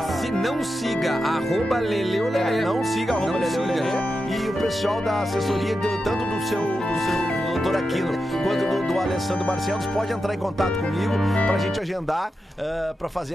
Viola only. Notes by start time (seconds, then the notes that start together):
0.08 C4
0.84 A3
3.07 G3
3.82 G3
4.56 A#3
6.05 C4
8.30 C4
9.05 A#3
10.56 A#3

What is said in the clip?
A, se, não siga arroba Leleolele. É, não siga arroba Leleolele. E o pessoal da assessoria, do, tanto do seu, do seu do doutor Aquino quanto do, do, Alessandro Barcelos, pode entrar em contato comigo pra gente agendar uh, pra fazer